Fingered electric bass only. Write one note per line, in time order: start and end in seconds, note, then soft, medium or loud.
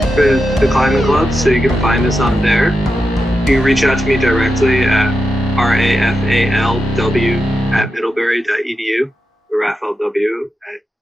0.02 0.53 C1 medium
0.57 0.83 D1 medium
0.86 1.12 C1 medium
1.14 1.67 D#1 medium
1.70 2.24 G1 medium
2.28 2.83 G#1 medium
2.87 3.44 A#1 medium
3.47 7.73 C1 medium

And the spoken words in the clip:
for the climbing club, so you can find us on there. You can reach out to me directly at rafalw at middlebury.edu or rafalw at